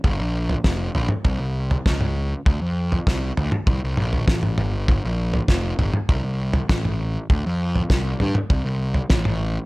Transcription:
<<
  \new Staff \with { instrumentName = "Picked electric bass" } { \clef bass \time 4/4 \key g \minor \tempo 4 = 99 g,,16 bes,,8. f,,8 bes,,16 r16 c,16 c,8. cis,4 | d,16 f,8. c,8 d,16 r16 c,16 c,16 bes,,8 a,,8 g,,8 | g,,16 bes,,8. f,,8 g,,16 r16 c,16 c,8. a,,4 | d,16 f,8. c,8 g,16 r16 c,16 c,8. a,,4 | }
  \new DrumStaff \with { instrumentName = "Drums" } \drummode { \time 4/4 <bd tomfh>8. tomfh16 <bd sn>8 tomfh16 toml16 <bd tomfh>8. tomfh16 <bd sn>16 toml8. | <bd tomfh>8. tomfh16 <bd sn>8 tomfh16 toml16 <bd tomfh>8 toml16 tomfh16 <bd sn>16 toml16 toml8 | <bd tomfh>8. tomfh16 <bd sn>8 tomfh16 toml16 <bd tomfh>8. tomfh16 <bd sn>16 toml8. | <bd tomfh>8. tomfh16 <bd sn>8 tomfh16 toml16 <bd tomfh>8. tomfh16 <bd sn>16 toml8. | }
>>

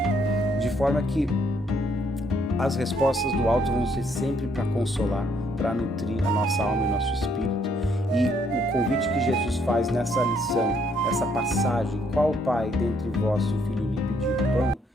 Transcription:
<<
  \new Staff \with { instrumentName = "Flute" } { \time 4/4 \key bes \dorian \tempo 4 = 147 ees''4. r2 r8 | r2. a''8 aes''8 | g''4. r2 r8 | r2. bes''8 aes''8 |
g''4. r2 ees''8 | d''8 f''8 g''8 e''8 f''8 aes''8 r4 | r8 c'''8 bes''8 g''8 aes''8 c'''8 bes''8 aes''8 | g''8 r2. r8 |
r2 r8 c''8 ees''8 g''8 | }
  \new Staff \with { instrumentName = "Nylon-string guitar" } { \time 4/4 \key bes \dorian << { <g c' ees'>8 <g c' ees'>4. <g c' ees'>8 r8 <g c' ees'>8 r8 | <aes des' ees'>4. <aes des' ees'>4. <a fes' aes'>4 | <aes ees' g'>8 <aes ees' g'>4. <aes ees' g'>4 <aes ees' g'>8 r8 | <ees aes des'>4. <ees aes des'>4. <ees des'>4 |
<bes ees' g'>4. <bes ees' g'>4 <bes ees' g'>4. | <aes d' g'>4. <aes d' g'>4 <aes d' ges'>4 <gis des' f'>8~ | <gis des' f'>4. <aes des' f'>4. <aes des' f'>4 | <g c' ees'>4. <g c' ees'>4. <g c' ees'>4 |
<g c' ees'>8 <g c' ees'>4. <g c' ees'>4 <g c' ees'>8 r8 | } \\ { aes,2 aes,2 | bes,2 f4 r4 | f2 c2 | bes,2 f,2 |
c2 g,2 | bes,2 f,4 r4 | bes,2 bes,2 | aes,2 ees2 |
aes,2 aes,2 | } >> }
  \new Staff \with { instrumentName = "Upright bass" } { \clef bass \time 4/4 \key bes \dorian aes,,4. c,8 c,4 aes,,4 | bes,,4. f,8 f,4 ges,,4 | f,,4. c,8 c,4 aes,,4 | bes,,4. f,8 f,4 g,4 |
c,4. g,8 g,4 g,4 | bes,,4. f,8 f,4 e,4 | bes,,4. bes,,8 bes,,4 bes,,4 | aes,,4. ees,8 ees,4 ees,4 |
aes,,4. c,8 c,4 c,4 | }
>>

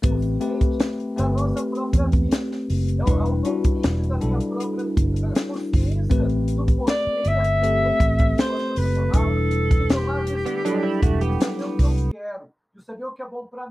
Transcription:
<<
  \new Staff \with { instrumentName = "Alto saxophone" } { \time 4/4 \key a \dorian \tempo 4 = 79 r1 | r1 | r4 d''8 e''4. c''8 b'8 | a'4 g'2 r4 | }
  \new Staff \with { instrumentName = "Tine electric piano" } { \time 4/4 \key a \dorian <a c' g' b'>8 <a c' g' b'>4 <a c' g' b'>2 r8 | <g d' e' b'>8 <g d' e' fis'>4 <g d' e' a'>2 r8 | <a c' g' b'>2 <a c' g' a'>2 | <g d' e' b'>2 <fis g d' e' a'>2 | }
  \new Staff \with { instrumentName = "Clean electric guitar" } { \time 4/4 \key a \dorian r1 | r1 | r1 | r4. r16 <d b>16 <fis d'>16 <g e'>16 <a fis'>16 <b g'>4~ <b g'>16 | }
  \new Staff \with { instrumentName = "Fingered electric bass" } { \clef bass \time 4/4 \key a \dorian a,,8 r4 g,,8 r8 e,8 r8 fis,,8 | e,,8 r8 e,,8 b,,16 r8. g,,8 r8 g,,8 | a,,4 r8 g,,4 a,,8 r8 fis,,8 | e,,4.~ e,,16 r8. e,,8 r8 c,8 | }
  \new DrumStaff \with { instrumentName = "Drums" } \drummode { \time 4/4 <hh bd>16 hh16 hh16 <hh bd>16 <hh sn>16 hh16 hh16 hh16 hh16 hh16 <hh bd>16 <hh bd>16 <hh sn>16 sn16 hho16 hh16 | <hh bd>16 hh16 hh16 <hh bd>16 <hh sn>16 hh16 hh16 hh16 hh16 hh16 <hh bd>16 hh16 <hh sn>16 <hh sn>16 <hho bd>16 hh16 | <hh bd>16 hh16 hh16 <hh bd>16 <hh sn>8 hh16 hh16 hh8 <hh bd>16 <hh bd>16 <hh sn>16 <hh sn>16 hho16 hh16 | <hh bd>8 hh16 <hh bd>16 <hh sn>8 hh16 hh16 hh8 <hh bd>16 hh16 <hh sn>16 <hh sn>16 <hho bd>16 hh16 | }
>>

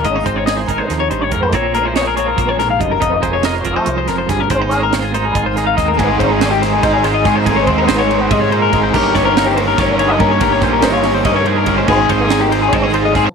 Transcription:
<<
  \new Staff \with { instrumentName = "Clean electric guitar" } { \time 7/8 \key aes \major \tempo 4 = 142 ees''8 c''16 des''16 ees''16 c''16 bes'16 c''8 des''16 c''16 des''16 bes'16 c''16 | des''8 bes'16 c''16 des''16 bes'16 des''16 bes'8 des''16 bes'16 f''16 ees''16 bes'16 | ees''8 c''16 des''16 ees''16 c''16 bes'16 c''8 c''16 bes'16 c''16 aes'16 bes'16 | c''8 aes'16 bes'16 c''16 aes'16 c''16 aes'8 c''16 aes'16 f''16 ees''16 bes'16 |
aes'8 c''16 aes'8 g'16 c''16 aes'16 c''16 aes'16 c''16 ees''16 aes'16 c''16 | aes'16 des''16 c''16 bes'16 c''16 des''8 c''16 ees''16 des''16 c''16 bes'8 c''16 | bes'8 des''16 bes'8 g'16 c''16 bes'16 des''16 bes'16 des''16 ees''16 bes'16 des''16 | bes'16 des''16 c''16 bes'16 c''16 des''8 c''16 ees''16 des''16 c''16 bes'8 c''16 |
aes'8 c''16 aes'8 g'16 c''16 aes'16 c''16 aes'16 c''16 ees''16 aes'16 c''16 | }
  \new Staff \with { instrumentName = "Overdriven electric guitar" } { \time 7/8 \key aes \major r2. r8 | r2. r8 | r2. r8 | r2. r8 |
<aes c' ees' aes' c''>4 <c' ees' aes' c''>8 <ees' aes' c''>4. <aes c' ees' aes' c''>8 | <aes c' ees' aes' c''>4 <c' ees' aes' c''>8 <ees' aes' c''>4. <aes c' ees' aes' c''>8 | <g bes ees' bes' des''>4 <bes ees' bes' des''>8 <ees' bes' des''>4. <g bes ees' bes' des''>8 | <g bes ees' bes' des''>4 <bes ees' bes' des''>8 <ees' bes' des''>4. <g bes ees' bes' des''>8 |
<aes c' ees' aes' c''>4 <c' ees' aes' c''>8 <ees' aes' c''>4. <aes c' ees' aes' c''>8 | }
  \new Staff \with { instrumentName = "Clean electric guitar" } { \time 7/8 \key aes \major << { <c' f'>16 ees'16 c'8 aes'8 ees'2 | c'8 aes8 aes'8 c'2 | ees'8 aes8 bes'8 c'16 ees'4.~ ees'16 | c'16 ees'16 c'8 f'8 ees'8 f'8 ees'8 c'8 |
r8 ees'8 c'4 ees'8 f'8 ees'8 | r8 c'16 ees'16 c'2~ c'8 | g'8 des'8 bes4 des'8 aes'8 des'8 | g'8 des'8 bes4 des'8 aes'8 des'8 |
r8 ees'8 c'4 c'16 ees'16 f'8 c'16 r16 | } \\ { <aes, ees aes>4. ees8 f,8 g,8 aes,8 | bes,4. f8 bes,8 aes,8 g,8 | f,4. f4 f,8 g,8 | aes,4. ees4. aes,8 |
aes,4 ees4. aes,4 | aes,4 ees4 c8 bes,8 aes,8 | g,4 ees4. g,4 | g,4 ees4. g,4 |
aes,4 ees4. aes,4 | } >> }
  \new Staff \with { instrumentName = "Fingered electric bass" } { \clef bass \time 7/8 \key aes \major aes,,8 aes,,4 aes,,16 r16 ees,8 aes,,8 f,8 | bes,,2 bes,,4 ges,,8 | f,,8 f,,4 f,,16 r16 c,8 f,,8 g,,8 | aes,,2 aes,,4 ees,8 |
aes,,8 aes,,4. aes,,4 aes,8 | aes,,8 ees,8 aes,,4 aes,4 aes,,8 | g,,8 g,,4. g,,4 g,8 | g,,8 bes,,8 g,,4 g,4 g,,8 |
aes,,8 aes,,4. aes,,4 aes,8 | }
  \new DrumStaff \with { instrumentName = "Drums" } \drummode { \time 7/8 <hh bd>8 <hh bd>8 <hh sn>8 <hh bd>8 <hh sn>8 hh8 <hh bd>8 | <hh bd>8 hh8 <hh sn>8 hh8 <hh bd>8 <hh sn>8 <hh bd>8 | <hh bd>8 <hh bd>8 <hh sn>8 <hh bd>8 hh8 <hh sn>8 <hh bd sn>8 | <hh bd>8 <hh sn>8 <hh sn>8 hh8 <hh bd>8 <hh sn>8 <hh bd sn>8 |
<bd cymr>8 <bd cymr>8 <cymr sn>8 <cymr sn>8 <bd cymr sn>8 <cymr sn>8 <bd cymr sn>8 | <bd cymr>8 <bd cymr>8 <cymr sn>8 cymr8 <bd cymr>8 cymr8 <bd cymr>8 | <cymc bd>8 <bd cymr sn>8 <cymr sn>8 cymr8 <bd cymr sn>8 cymr8 <bd cymr>8 | <bd cymr>8 <bd cymr sn>8 <cymr sn>8 <cymr sn>8 <bd cymr>8 cymr8 <bd cymr>8 |
<cymc bd>8 <bd cymr>8 <cymr sn>8 cymr8 <bd cymr>8 cymr8 <bd cymr sn>8 | }
>>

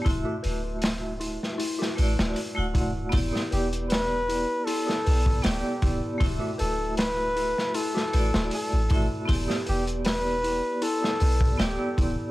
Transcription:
<<
  \new Staff \with { instrumentName = "Muted trumpet" } { \time 4/4 \key e \minor \tempo 4 = 78 r1 | r8 g'8 b'4 a'4 g'8. r16 | r8 a'8 b'4 a'4 a'8. r16 | r8 g'8 b'4 a'4 g'8. r16 | }
  \new Staff \with { instrumentName = "Synth bell" } { \time 4/4 \key e \minor e'16 fis'16 b'4 e'16 r16 e'16 fis'16 b'4 e'16 r16 | e'16 g'16 b'4 e'16 r16 e'16 g'16 b'4 e'16 r16 | e'16 fis'16 b'4 e'16 r16 e'16 fis'16 b'4 e'16 r16 | e'16 g'16 b'4 e'16 r16 e'16 g'16 b'4 e'16 r16 | }
  \new Staff \with { instrumentName = "Vibraphone" } { \time 4/4 \key e \minor <a e' fis' e''>2~ <a e' fis' e''>8 <a e' fis' d''>8. <a e' fis' fis''>8. | <b e' g' d''>2. <b e' g' d''>4 | <a e' fis' e''>2~ <a e' fis' e''>8 <a e' fis' d''>4 <a e' fis' e''>16 r16 | <b e' g' d''>2. <b e' g' d''>4 | }
  \new Staff \with { instrumentName = "808-style bass" } { \clef bass \time 4/4 \key e \minor d,,16 r16 d,,4~ d,,16 r8. a,,16 d,,16 r16 d,,8. | e,,16 r16 e,,4~ e,,16 r8. b,,8 d,,16 r16 d,,16 r16 | d,,16 r16 d,,4~ d,,16 r8. a,,16 d,,16 r16 a,,16 a,,16 r16 | e,,16 r16 e,,4~ e,,16 r8. b,,8 d,,16 r16 d,,16 r16 | }
  \new DrumStaff \with { instrumentName = "Drums" } \drummode { \time 4/4 <hho bd>8 hho8 <hho sn>8 hho16 sn16 hho16 sn16 hho16 sn16 hho8 <hho bd>8 | <hho bd>16 sn16 hho16 hh16 <hho sn>8 hho8 hho16 sn16 hho16 bd16 <hho sn>8 <hho bd>8 | <hho bd>8 hho8 <hho sn>8 hho16 sn16 hho16 sn16 hho16 sn16 hho8 <hho bd>8 | <hho bd>16 sn16 hho16 hh16 <hho sn>8 hho8 hho16 sn16 hho16 bd16 <hho sn>8 <hho bd>8 | }
>>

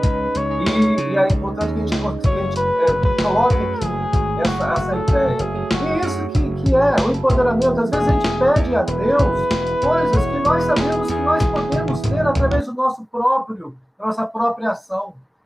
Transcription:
<<
  \new Staff \with { instrumentName = "Flugelhorn" } { \time 4/4 \key e \major \tempo 4 = 95 b'8 cis''8 cis''4 r4. cis''8 | b'8. b'4~ b'16 gis'4 fis'8. a'16~ | a'8 gis'8 fis'4 r2 | r8 gis'4 r8 b'2 |
cis''8 b'8 gis'8 gis'4. r4 | }
  \new Staff \with { instrumentName = "Tine electric piano" } { \time 4/4 \key e \major << { r1 | r1 | r2 r8 gis''16 b''8 a''8 r16 | r1 |
r1 | } \\ { <cis' dis' gis' dis''>8. <cis' dis' gis' dis''>8. <cis' dis' gis' dis''>8. r16 <cis' dis' gis' dis''>4 <gis a fis' gis' cis''>8~ | <gis a fis' gis' cis''>8 r16 <a fis' gis' cis''>8. <a fis' gis' cis''>8. r16 <a fis' gis' cis''>4 r16 <a fis' gis' cis''>16 | <a fis' e'' gis''>8. <a fis' gis' cis''>8. <a fis' gis' cis''>8. r4 r16 <b e' gis' e''>8~ | <b e' gis' e''>8 r16 <b e' gis' e''>8. <b e' gis' e''>8. r16 <b e' gis' e''>4 r16 <b e' gis' e''>16 |
<b e' gis' fis''>8. <b e' gis' e''>8. <b e' gis' e''>8. r16 <b e' gis' e''>4 r16 <b e' gis' cis''>16 | } >> }
  \new Staff \with { instrumentName = "Tine electric piano" } { \clef bass \time 4/4 \key e \major cis4 r2. | r1 | r2. r8 e8~ | e4 r2 r8 e8~ |
e4 r2. | }
  \new Staff \with { instrumentName = "Slap bass" } { \clef bass \time 4/4 \key e \major cis,8 cis,8 cis,8 cis8 cis,8 dis,8 cis,8 fis,,8~ | fis,,8 fis,,8 fis,,8 fis,8 fis,,8 gis,,8 fis,,8 fis,,8 | fis,,8 fis,,8 fis,,8 fis,8 fis,,8 a,,8 fis,,8 e,,8~ | e,,8 e,,8 e,,8 e,8 e,,8 fis,,8 e,,8 e,,8 |
e,,8 e,,8 e,,8 e,8 e,,8 gis,,8 e,,8 e,,8 | }
  \new DrumStaff \with { instrumentName = "Drums" } \drummode { \time 4/4 <hh bd>8 hh8 <hh sn>16 hh16 hh8 <hh bd>8 hh8 <hh sn>8 <hh bd>8 | hh8 hh16 bd16 <hh sn>8 <hh bd>8 hh8 <hh bd>8 <hh sn>16 hh16 hh8 | <hh bd>8 hh8 <hh sn>8 hh8 <hh bd>8 <hh bd>8 <hh sn>16 hh16 <hh bd>8 | hh8 hh16 bd16 <hh sn>8 <hh bd>8 hh8 <hh bd>8 <hh sn>16 hh16 hh8 |
<hh bd>8 hh8 <hh sn>16 hh16 hh8 <hh bd sn>16 sn16 <hh tommh>16 tommh16 <hh toml>8 <hh tomfh>16 tomfh16 | }
>>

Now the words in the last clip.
E, e é importante que a gente, que a gente é, coloque aqui essa, essa ideia. E é isso que, que é o empoderamento. Às vezes a gente pede a Deus coisas que nós sabemos que nós podemos ter através do nosso próprio, nossa própria ação.